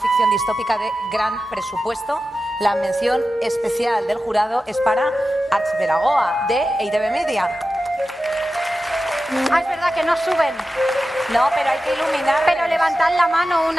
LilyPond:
\new Staff \with { instrumentName = "Flute" } { \time 3/4 \key des \major \tempo 4 = 79 ces'''8 des'''8 ces'''8 ees'''16 des'''16 c'''16 bes''16 a''16 a''16 | bes''8 des''8 bes'4. r8 | \key f \minor c''8 des''8 ees''8. f''16 aes''8 g''16 ees''16 | f''16 ees''16 f''16 g''16 f''16 des''16 ees''8 f''8 e''16 d''16 |
c'16 f''16 g''16 e''4~ e''16 c''16 des''16 c''16 e''16 | f''16 ees''16 c''16 des''16 ees''8 f''16 g''16 f''8 des'''8 | }